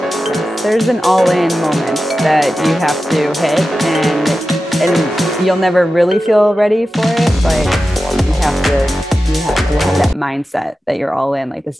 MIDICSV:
0, 0, Header, 1, 9, 480
1, 0, Start_track
1, 0, Key_signature, 3, "minor"
1, 0, Tempo, 461538
1, 1799, Time_signature, 4, 2, 24, 8
1, 10532, End_track
2, 0, Start_track
2, 0, Title_t, "Ambient pad"
2, 0, Program_c, 0, 92
2, 0, Note_on_c, 0, 66, 77
2, 0, Note_on_c, 0, 73, 80
2, 5637, Note_off_c, 0, 66, 0
2, 5638, Note_off_c, 0, 73, 0
2, 7557, Note_on_c, 0, 66, 86
2, 7813, Note_on_c, 0, 81, 92
2, 7860, Note_on_c, 0, 73, 83
2, 10532, Note_off_c, 0, 66, 0
2, 10532, Note_off_c, 0, 73, 0
2, 10532, Note_off_c, 0, 81, 0
2, 10532, End_track
3, 0, Start_track
3, 0, Title_t, "Marimba"
3, 0, Program_c, 1, 12
3, 268, Note_on_c, 1, 69, 82
3, 326, Note_off_c, 1, 69, 0
3, 358, Note_on_c, 1, 69, 72
3, 454, Note_off_c, 1, 69, 0
3, 1079, Note_on_c, 1, 71, 84
3, 1174, Note_off_c, 1, 71, 0
3, 1228, Note_on_c, 1, 71, 75
3, 1286, Note_off_c, 1, 71, 0
3, 2188, Note_on_c, 1, 76, 86
3, 2246, Note_off_c, 1, 76, 0
3, 2280, Note_on_c, 1, 76, 73
3, 2375, Note_off_c, 1, 76, 0
3, 4108, Note_on_c, 1, 69, 90
3, 4166, Note_off_c, 1, 69, 0
3, 4200, Note_on_c, 1, 69, 77
3, 4294, Note_off_c, 1, 69, 0
3, 4678, Note_on_c, 1, 73, 95
3, 4893, Note_off_c, 1, 73, 0
3, 5068, Note_on_c, 1, 73, 96
3, 5266, Note_off_c, 1, 73, 0
3, 6358, Note_on_c, 1, 69, 92
3, 6454, Note_off_c, 1, 69, 0
3, 6507, Note_on_c, 1, 69, 75
3, 6566, Note_off_c, 1, 69, 0
3, 10532, End_track
4, 0, Start_track
4, 0, Title_t, "Grand piano"
4, 0, Program_c, 2, 0
4, 27, Note_on_c, 2, 68, 81
4, 27, Note_on_c, 2, 73, 95
4, 28, Note_on_c, 2, 57, 89
4, 28, Note_on_c, 2, 66, 79
4, 337, Note_off_c, 2, 57, 0
4, 337, Note_off_c, 2, 66, 0
4, 337, Note_off_c, 2, 68, 0
4, 337, Note_off_c, 2, 73, 0
4, 358, Note_on_c, 2, 57, 75
4, 358, Note_on_c, 2, 66, 67
4, 358, Note_on_c, 2, 68, 69
4, 358, Note_on_c, 2, 73, 81
4, 583, Note_off_c, 2, 57, 0
4, 583, Note_off_c, 2, 66, 0
4, 583, Note_off_c, 2, 68, 0
4, 583, Note_off_c, 2, 73, 0
4, 1226, Note_on_c, 2, 57, 93
4, 1226, Note_on_c, 2, 66, 88
4, 1226, Note_on_c, 2, 68, 85
4, 1226, Note_on_c, 2, 73, 100
4, 1911, Note_off_c, 2, 57, 0
4, 1911, Note_off_c, 2, 66, 0
4, 1911, Note_off_c, 2, 68, 0
4, 1911, Note_off_c, 2, 73, 0
4, 1946, Note_on_c, 2, 57, 75
4, 1946, Note_on_c, 2, 66, 70
4, 1946, Note_on_c, 2, 68, 69
4, 1946, Note_on_c, 2, 76, 83
4, 2060, Note_off_c, 2, 57, 0
4, 2060, Note_off_c, 2, 66, 0
4, 2060, Note_off_c, 2, 68, 0
4, 2060, Note_off_c, 2, 76, 0
4, 2277, Note_on_c, 2, 57, 86
4, 2277, Note_on_c, 2, 66, 78
4, 2277, Note_on_c, 2, 68, 76
4, 2277, Note_on_c, 2, 78, 89
4, 3831, Note_off_c, 2, 57, 0
4, 3831, Note_off_c, 2, 66, 0
4, 3831, Note_off_c, 2, 68, 0
4, 3831, Note_off_c, 2, 78, 0
4, 3867, Note_on_c, 2, 57, 94
4, 3867, Note_on_c, 2, 66, 84
4, 3867, Note_on_c, 2, 68, 85
4, 3867, Note_on_c, 2, 73, 101
4, 4177, Note_off_c, 2, 57, 0
4, 4177, Note_off_c, 2, 66, 0
4, 4177, Note_off_c, 2, 68, 0
4, 4177, Note_off_c, 2, 73, 0
4, 4198, Note_on_c, 2, 57, 76
4, 4198, Note_on_c, 2, 66, 73
4, 4198, Note_on_c, 2, 68, 71
4, 4198, Note_on_c, 2, 73, 86
4, 4423, Note_off_c, 2, 57, 0
4, 4423, Note_off_c, 2, 66, 0
4, 4423, Note_off_c, 2, 68, 0
4, 4423, Note_off_c, 2, 73, 0
4, 5067, Note_on_c, 2, 57, 94
4, 5067, Note_on_c, 2, 66, 89
4, 5067, Note_on_c, 2, 68, 90
4, 5067, Note_on_c, 2, 73, 105
4, 5639, Note_off_c, 2, 57, 0
4, 5639, Note_off_c, 2, 66, 0
4, 5639, Note_off_c, 2, 68, 0
4, 5639, Note_off_c, 2, 73, 0
4, 10532, End_track
5, 0, Start_track
5, 0, Title_t, "FM bass"
5, 0, Program_c, 3, 39
5, 0, Note_on_c, 3, 30, 90
5, 104, Note_off_c, 3, 30, 0
5, 118, Note_on_c, 3, 30, 98
5, 344, Note_off_c, 3, 30, 0
5, 357, Note_on_c, 3, 33, 92
5, 723, Note_off_c, 3, 33, 0
5, 1226, Note_on_c, 3, 30, 99
5, 1543, Note_off_c, 3, 30, 0
5, 1557, Note_on_c, 3, 33, 94
5, 1783, Note_off_c, 3, 33, 0
5, 1797, Note_on_c, 3, 30, 96
5, 2023, Note_off_c, 3, 30, 0
5, 2037, Note_on_c, 3, 30, 98
5, 2264, Note_off_c, 3, 30, 0
5, 2277, Note_on_c, 3, 32, 93
5, 2643, Note_off_c, 3, 32, 0
5, 2665, Note_on_c, 3, 42, 100
5, 2883, Note_off_c, 3, 42, 0
5, 2906, Note_on_c, 3, 30, 95
5, 3123, Note_off_c, 3, 30, 0
5, 3147, Note_on_c, 3, 30, 98
5, 3464, Note_off_c, 3, 30, 0
5, 3477, Note_on_c, 3, 33, 96
5, 3703, Note_off_c, 3, 33, 0
5, 3717, Note_on_c, 3, 30, 96
5, 3943, Note_off_c, 3, 30, 0
5, 3957, Note_on_c, 3, 30, 101
5, 4183, Note_off_c, 3, 30, 0
5, 4197, Note_on_c, 3, 33, 97
5, 4563, Note_off_c, 3, 33, 0
5, 5066, Note_on_c, 3, 30, 98
5, 5383, Note_off_c, 3, 30, 0
5, 5397, Note_on_c, 3, 33, 93
5, 5623, Note_off_c, 3, 33, 0
5, 7559, Note_on_c, 3, 30, 99
5, 7684, Note_off_c, 3, 30, 0
5, 7707, Note_on_c, 3, 28, 98
5, 7924, Note_off_c, 3, 28, 0
5, 7947, Note_on_c, 3, 42, 98
5, 8264, Note_off_c, 3, 42, 0
5, 8759, Note_on_c, 3, 30, 96
5, 8984, Note_off_c, 3, 30, 0
5, 8999, Note_on_c, 3, 30, 99
5, 9364, Note_off_c, 3, 30, 0
5, 10532, End_track
6, 0, Start_track
6, 0, Title_t, "Wobble bass"
6, 0, Program_c, 4, 39
6, 8278, Note_on_c, 4, 30, 101
6, 8744, Note_off_c, 4, 30, 0
6, 9867, Note_on_c, 4, 30, 98
6, 10184, Note_off_c, 4, 30, 0
6, 10199, Note_on_c, 4, 42, 97
6, 10424, Note_off_c, 4, 42, 0
6, 10439, Note_on_c, 4, 30, 99
6, 10532, Note_off_c, 4, 30, 0
6, 10532, End_track
7, 0, Start_track
7, 0, Title_t, "Impact"
7, 0, Program_c, 5, 103
7, 7559, Note_on_c, 5, 60, 75
7, 9479, Note_off_c, 5, 60, 0
7, 10532, End_track
8, 0, Start_track
8, 0, Title_t, "Riser"
8, 0, Program_c, 6, 103
8, 0, Note_on_c, 6, 60, 72
8, 5639, Note_off_c, 6, 60, 0
8, 10532, End_track
9, 0, Start_track
9, 0, Title_t, "Drums"
9, 119, Note_on_c, 9, 46, 102
9, 121, Note_on_c, 9, 82, 76
9, 223, Note_off_c, 9, 46, 0
9, 225, Note_off_c, 9, 82, 0
9, 268, Note_on_c, 9, 42, 52
9, 270, Note_on_c, 9, 82, 31
9, 358, Note_off_c, 9, 42, 0
9, 358, Note_on_c, 9, 38, 49
9, 358, Note_on_c, 9, 42, 66
9, 360, Note_off_c, 9, 82, 0
9, 360, Note_on_c, 9, 82, 44
9, 462, Note_off_c, 9, 38, 0
9, 462, Note_off_c, 9, 42, 0
9, 464, Note_off_c, 9, 82, 0
9, 599, Note_on_c, 9, 46, 98
9, 601, Note_on_c, 9, 82, 73
9, 703, Note_off_c, 9, 46, 0
9, 705, Note_off_c, 9, 82, 0
9, 747, Note_on_c, 9, 42, 53
9, 749, Note_on_c, 9, 82, 32
9, 839, Note_off_c, 9, 42, 0
9, 839, Note_on_c, 9, 38, 50
9, 839, Note_on_c, 9, 42, 64
9, 840, Note_off_c, 9, 82, 0
9, 840, Note_on_c, 9, 82, 42
9, 943, Note_off_c, 9, 38, 0
9, 943, Note_off_c, 9, 42, 0
9, 944, Note_off_c, 9, 82, 0
9, 1079, Note_on_c, 9, 46, 97
9, 1081, Note_on_c, 9, 82, 75
9, 1183, Note_off_c, 9, 46, 0
9, 1185, Note_off_c, 9, 82, 0
9, 1228, Note_on_c, 9, 42, 51
9, 1229, Note_on_c, 9, 82, 32
9, 1319, Note_off_c, 9, 42, 0
9, 1319, Note_on_c, 9, 38, 51
9, 1319, Note_on_c, 9, 42, 64
9, 1321, Note_off_c, 9, 82, 0
9, 1321, Note_on_c, 9, 82, 42
9, 1423, Note_off_c, 9, 38, 0
9, 1423, Note_off_c, 9, 42, 0
9, 1425, Note_off_c, 9, 82, 0
9, 1559, Note_on_c, 9, 46, 101
9, 1561, Note_on_c, 9, 82, 76
9, 1663, Note_off_c, 9, 46, 0
9, 1665, Note_off_c, 9, 82, 0
9, 1709, Note_on_c, 9, 42, 52
9, 1710, Note_on_c, 9, 82, 33
9, 1800, Note_off_c, 9, 42, 0
9, 1800, Note_on_c, 9, 38, 58
9, 1800, Note_on_c, 9, 42, 64
9, 1801, Note_off_c, 9, 82, 0
9, 1801, Note_on_c, 9, 82, 41
9, 1904, Note_off_c, 9, 38, 0
9, 1904, Note_off_c, 9, 42, 0
9, 1905, Note_off_c, 9, 82, 0
9, 1948, Note_on_c, 9, 42, 36
9, 2039, Note_on_c, 9, 46, 103
9, 2041, Note_on_c, 9, 82, 71
9, 2052, Note_off_c, 9, 42, 0
9, 2143, Note_off_c, 9, 46, 0
9, 2145, Note_off_c, 9, 82, 0
9, 2188, Note_on_c, 9, 42, 50
9, 2190, Note_on_c, 9, 82, 31
9, 2280, Note_off_c, 9, 42, 0
9, 2280, Note_on_c, 9, 38, 63
9, 2280, Note_on_c, 9, 42, 66
9, 2281, Note_off_c, 9, 82, 0
9, 2281, Note_on_c, 9, 82, 42
9, 2384, Note_off_c, 9, 38, 0
9, 2384, Note_off_c, 9, 42, 0
9, 2385, Note_off_c, 9, 82, 0
9, 2520, Note_on_c, 9, 46, 105
9, 2521, Note_on_c, 9, 82, 72
9, 2624, Note_off_c, 9, 46, 0
9, 2625, Note_off_c, 9, 82, 0
9, 2668, Note_on_c, 9, 46, 61
9, 2670, Note_on_c, 9, 82, 33
9, 2760, Note_on_c, 9, 38, 65
9, 2760, Note_on_c, 9, 42, 66
9, 2762, Note_off_c, 9, 82, 0
9, 2762, Note_on_c, 9, 82, 42
9, 2772, Note_off_c, 9, 46, 0
9, 2864, Note_off_c, 9, 38, 0
9, 2864, Note_off_c, 9, 42, 0
9, 2866, Note_off_c, 9, 82, 0
9, 2910, Note_on_c, 9, 82, 30
9, 2999, Note_on_c, 9, 46, 106
9, 3001, Note_off_c, 9, 82, 0
9, 3001, Note_on_c, 9, 82, 73
9, 3103, Note_off_c, 9, 46, 0
9, 3105, Note_off_c, 9, 82, 0
9, 3148, Note_on_c, 9, 42, 52
9, 3150, Note_on_c, 9, 82, 30
9, 3239, Note_off_c, 9, 42, 0
9, 3239, Note_on_c, 9, 38, 65
9, 3239, Note_on_c, 9, 42, 62
9, 3241, Note_off_c, 9, 82, 0
9, 3241, Note_on_c, 9, 82, 41
9, 3343, Note_off_c, 9, 38, 0
9, 3343, Note_off_c, 9, 42, 0
9, 3345, Note_off_c, 9, 82, 0
9, 3479, Note_on_c, 9, 46, 107
9, 3481, Note_on_c, 9, 82, 73
9, 3583, Note_off_c, 9, 46, 0
9, 3585, Note_off_c, 9, 82, 0
9, 3628, Note_on_c, 9, 42, 53
9, 3630, Note_on_c, 9, 82, 32
9, 3719, Note_off_c, 9, 42, 0
9, 3719, Note_on_c, 9, 38, 73
9, 3719, Note_on_c, 9, 42, 62
9, 3721, Note_off_c, 9, 82, 0
9, 3721, Note_on_c, 9, 82, 43
9, 3823, Note_off_c, 9, 38, 0
9, 3823, Note_off_c, 9, 42, 0
9, 3825, Note_off_c, 9, 82, 0
9, 3959, Note_on_c, 9, 38, 75
9, 3959, Note_on_c, 9, 46, 110
9, 3961, Note_on_c, 9, 82, 72
9, 4063, Note_off_c, 9, 38, 0
9, 4063, Note_off_c, 9, 46, 0
9, 4065, Note_off_c, 9, 82, 0
9, 4108, Note_on_c, 9, 42, 52
9, 4110, Note_on_c, 9, 82, 32
9, 4198, Note_off_c, 9, 42, 0
9, 4198, Note_on_c, 9, 38, 77
9, 4198, Note_on_c, 9, 42, 64
9, 4200, Note_off_c, 9, 82, 0
9, 4200, Note_on_c, 9, 82, 43
9, 4302, Note_off_c, 9, 38, 0
9, 4302, Note_off_c, 9, 42, 0
9, 4304, Note_off_c, 9, 82, 0
9, 4438, Note_on_c, 9, 38, 81
9, 4438, Note_on_c, 9, 46, 106
9, 4440, Note_on_c, 9, 82, 72
9, 4542, Note_off_c, 9, 38, 0
9, 4542, Note_off_c, 9, 46, 0
9, 4544, Note_off_c, 9, 82, 0
9, 4587, Note_on_c, 9, 42, 51
9, 4589, Note_on_c, 9, 82, 31
9, 4679, Note_off_c, 9, 42, 0
9, 4679, Note_on_c, 9, 38, 82
9, 4679, Note_on_c, 9, 42, 62
9, 4681, Note_off_c, 9, 82, 0
9, 4681, Note_on_c, 9, 82, 41
9, 4783, Note_off_c, 9, 38, 0
9, 4783, Note_off_c, 9, 42, 0
9, 4785, Note_off_c, 9, 82, 0
9, 4917, Note_on_c, 9, 38, 84
9, 4917, Note_on_c, 9, 46, 105
9, 4919, Note_on_c, 9, 82, 73
9, 5021, Note_off_c, 9, 38, 0
9, 5021, Note_off_c, 9, 46, 0
9, 5023, Note_off_c, 9, 82, 0
9, 5066, Note_on_c, 9, 42, 53
9, 5068, Note_on_c, 9, 82, 31
9, 5158, Note_off_c, 9, 42, 0
9, 5158, Note_on_c, 9, 38, 86
9, 5158, Note_on_c, 9, 42, 64
9, 5160, Note_off_c, 9, 82, 0
9, 5160, Note_on_c, 9, 82, 42
9, 5262, Note_off_c, 9, 38, 0
9, 5262, Note_off_c, 9, 42, 0
9, 5264, Note_off_c, 9, 82, 0
9, 5398, Note_on_c, 9, 38, 87
9, 5398, Note_on_c, 9, 46, 115
9, 5400, Note_on_c, 9, 82, 76
9, 5502, Note_off_c, 9, 38, 0
9, 5502, Note_off_c, 9, 46, 0
9, 5504, Note_off_c, 9, 82, 0
9, 5547, Note_on_c, 9, 42, 51
9, 5549, Note_on_c, 9, 82, 31
9, 5651, Note_off_c, 9, 42, 0
9, 5653, Note_off_c, 9, 82, 0
9, 7228, Note_on_c, 9, 38, 53
9, 7320, Note_off_c, 9, 38, 0
9, 7320, Note_on_c, 9, 38, 79
9, 7424, Note_off_c, 9, 38, 0
9, 7469, Note_on_c, 9, 38, 81
9, 7559, Note_on_c, 9, 36, 122
9, 7559, Note_on_c, 9, 42, 83
9, 7559, Note_on_c, 9, 49, 102
9, 7559, Note_on_c, 9, 51, 53
9, 7561, Note_on_c, 9, 82, 45
9, 7566, Note_off_c, 9, 51, 0
9, 7566, Note_on_c, 9, 51, 90
9, 7573, Note_off_c, 9, 38, 0
9, 7663, Note_off_c, 9, 36, 0
9, 7663, Note_off_c, 9, 42, 0
9, 7663, Note_off_c, 9, 49, 0
9, 7665, Note_off_c, 9, 82, 0
9, 7670, Note_off_c, 9, 51, 0
9, 7708, Note_on_c, 9, 42, 41
9, 7710, Note_on_c, 9, 82, 23
9, 7798, Note_on_c, 9, 51, 69
9, 7799, Note_off_c, 9, 51, 0
9, 7799, Note_on_c, 9, 46, 109
9, 7799, Note_on_c, 9, 51, 76
9, 7801, Note_off_c, 9, 82, 0
9, 7801, Note_on_c, 9, 82, 79
9, 7812, Note_off_c, 9, 42, 0
9, 7903, Note_off_c, 9, 46, 0
9, 7903, Note_off_c, 9, 51, 0
9, 7905, Note_off_c, 9, 82, 0
9, 7948, Note_on_c, 9, 42, 38
9, 7949, Note_on_c, 9, 82, 34
9, 8036, Note_on_c, 9, 39, 127
9, 8038, Note_off_c, 9, 42, 0
9, 8038, Note_on_c, 9, 42, 81
9, 8039, Note_on_c, 9, 36, 108
9, 8039, Note_on_c, 9, 46, 81
9, 8040, Note_off_c, 9, 82, 0
9, 8040, Note_on_c, 9, 82, 44
9, 8048, Note_on_c, 9, 38, 121
9, 8140, Note_off_c, 9, 39, 0
9, 8142, Note_off_c, 9, 42, 0
9, 8143, Note_off_c, 9, 36, 0
9, 8143, Note_off_c, 9, 46, 0
9, 8144, Note_off_c, 9, 82, 0
9, 8152, Note_off_c, 9, 38, 0
9, 8187, Note_on_c, 9, 42, 37
9, 8189, Note_on_c, 9, 82, 22
9, 8276, Note_on_c, 9, 51, 65
9, 8278, Note_off_c, 9, 51, 0
9, 8278, Note_on_c, 9, 46, 101
9, 8278, Note_on_c, 9, 51, 74
9, 8280, Note_off_c, 9, 82, 0
9, 8280, Note_on_c, 9, 82, 77
9, 8291, Note_off_c, 9, 42, 0
9, 8382, Note_off_c, 9, 46, 0
9, 8382, Note_off_c, 9, 51, 0
9, 8384, Note_off_c, 9, 82, 0
9, 8427, Note_on_c, 9, 42, 56
9, 8429, Note_on_c, 9, 82, 35
9, 8430, Note_on_c, 9, 38, 51
9, 8512, Note_on_c, 9, 51, 102
9, 8518, Note_off_c, 9, 42, 0
9, 8518, Note_off_c, 9, 51, 0
9, 8518, Note_on_c, 9, 42, 85
9, 8518, Note_on_c, 9, 51, 53
9, 8519, Note_on_c, 9, 36, 119
9, 8520, Note_off_c, 9, 82, 0
9, 8520, Note_on_c, 9, 82, 45
9, 8534, Note_off_c, 9, 38, 0
9, 8622, Note_off_c, 9, 42, 0
9, 8622, Note_off_c, 9, 51, 0
9, 8623, Note_off_c, 9, 36, 0
9, 8624, Note_off_c, 9, 82, 0
9, 8668, Note_on_c, 9, 42, 40
9, 8669, Note_on_c, 9, 82, 24
9, 8670, Note_on_c, 9, 38, 49
9, 8758, Note_on_c, 9, 46, 108
9, 8758, Note_on_c, 9, 51, 75
9, 8760, Note_off_c, 9, 82, 0
9, 8760, Note_on_c, 9, 82, 79
9, 8763, Note_off_c, 9, 51, 0
9, 8763, Note_on_c, 9, 51, 68
9, 8772, Note_off_c, 9, 42, 0
9, 8774, Note_off_c, 9, 38, 0
9, 8862, Note_off_c, 9, 46, 0
9, 8864, Note_off_c, 9, 82, 0
9, 8867, Note_off_c, 9, 51, 0
9, 8907, Note_on_c, 9, 42, 38
9, 8909, Note_on_c, 9, 82, 33
9, 8996, Note_on_c, 9, 39, 124
9, 8999, Note_off_c, 9, 42, 0
9, 8999, Note_on_c, 9, 36, 106
9, 8999, Note_on_c, 9, 42, 82
9, 9000, Note_off_c, 9, 82, 0
9, 9000, Note_on_c, 9, 82, 44
9, 9001, Note_on_c, 9, 38, 107
9, 9100, Note_off_c, 9, 39, 0
9, 9103, Note_off_c, 9, 36, 0
9, 9103, Note_off_c, 9, 42, 0
9, 9104, Note_off_c, 9, 82, 0
9, 9105, Note_off_c, 9, 38, 0
9, 9148, Note_on_c, 9, 42, 58
9, 9150, Note_on_c, 9, 82, 23
9, 9235, Note_on_c, 9, 51, 75
9, 9239, Note_off_c, 9, 51, 0
9, 9239, Note_on_c, 9, 46, 110
9, 9239, Note_on_c, 9, 51, 75
9, 9240, Note_off_c, 9, 82, 0
9, 9240, Note_on_c, 9, 82, 80
9, 9252, Note_off_c, 9, 42, 0
9, 9343, Note_off_c, 9, 46, 0
9, 9343, Note_off_c, 9, 51, 0
9, 9344, Note_off_c, 9, 82, 0
9, 9387, Note_on_c, 9, 42, 38
9, 9389, Note_on_c, 9, 82, 35
9, 9479, Note_off_c, 9, 42, 0
9, 9479, Note_on_c, 9, 36, 127
9, 9479, Note_on_c, 9, 42, 80
9, 9479, Note_on_c, 9, 51, 54
9, 9480, Note_off_c, 9, 51, 0
9, 9480, Note_on_c, 9, 51, 89
9, 9481, Note_off_c, 9, 82, 0
9, 9481, Note_on_c, 9, 82, 44
9, 9583, Note_off_c, 9, 36, 0
9, 9583, Note_off_c, 9, 42, 0
9, 9584, Note_off_c, 9, 51, 0
9, 9585, Note_off_c, 9, 82, 0
9, 9624, Note_on_c, 9, 38, 61
9, 9628, Note_on_c, 9, 42, 39
9, 9630, Note_on_c, 9, 82, 23
9, 9718, Note_on_c, 9, 51, 65
9, 9719, Note_off_c, 9, 51, 0
9, 9719, Note_on_c, 9, 46, 108
9, 9719, Note_on_c, 9, 51, 75
9, 9720, Note_off_c, 9, 82, 0
9, 9720, Note_on_c, 9, 82, 74
9, 9728, Note_off_c, 9, 38, 0
9, 9732, Note_off_c, 9, 42, 0
9, 9823, Note_off_c, 9, 46, 0
9, 9823, Note_off_c, 9, 51, 0
9, 9824, Note_off_c, 9, 82, 0
9, 9867, Note_on_c, 9, 42, 37
9, 9869, Note_on_c, 9, 82, 33
9, 9957, Note_on_c, 9, 39, 127
9, 9958, Note_on_c, 9, 38, 118
9, 9959, Note_off_c, 9, 42, 0
9, 9959, Note_on_c, 9, 36, 110
9, 9959, Note_on_c, 9, 42, 82
9, 9961, Note_off_c, 9, 82, 0
9, 9961, Note_on_c, 9, 82, 45
9, 9964, Note_on_c, 9, 51, 92
9, 10061, Note_off_c, 9, 39, 0
9, 10062, Note_off_c, 9, 38, 0
9, 10063, Note_off_c, 9, 36, 0
9, 10063, Note_off_c, 9, 42, 0
9, 10065, Note_off_c, 9, 82, 0
9, 10068, Note_off_c, 9, 51, 0
9, 10108, Note_on_c, 9, 42, 37
9, 10110, Note_on_c, 9, 82, 21
9, 10197, Note_on_c, 9, 39, 65
9, 10198, Note_on_c, 9, 51, 67
9, 10199, Note_off_c, 9, 51, 0
9, 10199, Note_on_c, 9, 46, 109
9, 10199, Note_on_c, 9, 51, 74
9, 10201, Note_off_c, 9, 82, 0
9, 10201, Note_on_c, 9, 82, 75
9, 10212, Note_off_c, 9, 42, 0
9, 10301, Note_off_c, 9, 39, 0
9, 10303, Note_off_c, 9, 46, 0
9, 10303, Note_off_c, 9, 51, 0
9, 10305, Note_off_c, 9, 82, 0
9, 10348, Note_on_c, 9, 46, 65
9, 10350, Note_on_c, 9, 82, 33
9, 10439, Note_on_c, 9, 36, 124
9, 10439, Note_on_c, 9, 42, 80
9, 10439, Note_on_c, 9, 51, 55
9, 10441, Note_off_c, 9, 82, 0
9, 10441, Note_on_c, 9, 82, 43
9, 10442, Note_off_c, 9, 51, 0
9, 10442, Note_on_c, 9, 51, 90
9, 10452, Note_off_c, 9, 46, 0
9, 10532, Note_off_c, 9, 36, 0
9, 10532, Note_off_c, 9, 42, 0
9, 10532, Note_off_c, 9, 51, 0
9, 10532, Note_off_c, 9, 82, 0
9, 10532, End_track
0, 0, End_of_file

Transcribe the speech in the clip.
Yes, there's an all in moment that you have to hit, and and you'll never really feel ready for it, but you have to you have to have that mindset that you're all in like this